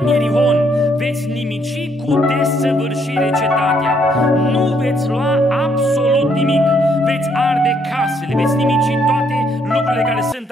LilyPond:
<<
  \new Staff \with { instrumentName = "Soft synth lead" } { \time 6/8 \key b \minor \tempo 4. = 58 d''2~ d''8 r8 | r2. | r4. cis''4. | e''4. fis''4 g''8 |
a''2~ a''8 r8 | }
  \new Staff \with { instrumentName = "Tine electric piano" } { \time 6/8 \key b \minor << { r2. | r4. <cis'' fis''>16 <e'' a''>16 <fis'' cis'''>16 <fis'' b''>16 <e'' a''>16 <cis'' fis''>16~ | <cis'' fis''>16 r2 r8. | r2. |
r2 e''16 fis''16 b''8 | } \\ { <b, a d' d''>2. | <d cis' fis' dis'' e''>2. | <b, a d' cis''>2. | <d fis cis' e''>2. |
<b, a d' c'' cis''>2. | } >> }
>>